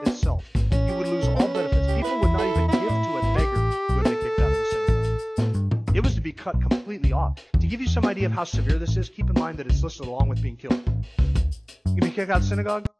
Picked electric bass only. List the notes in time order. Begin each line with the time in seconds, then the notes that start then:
0.07 muted picked electric bass stroke
0.23 E1
0.55 G#1
0.72 A1
1.23 B1
1.73 C#2
2.23 E2
2.56 E2
2.90 A2
3.22 G#1
3.56 A1
3.89 B1
4.22 muted picked electric bass stroke
4.39 C#2
4.72 muted picked electric bass stroke
4.88 A1
5.38 A2
5.55 G2
5.88 G#1
6.04 A1
6.54 B1
7.04 C#2
7.54 E2
7.87 E2
8.20 A2
8.53 G#1
8.88 A1
9.21 B1
9.54 muted picked electric bass stroke
9.70 C#2
10.04 muted picked electric bass stroke
10.20 A1
10.70 muted picked electric bass stroke
10.87 A1
11.19 C#2
11.36 D2
11.86 F#2
12.35 G2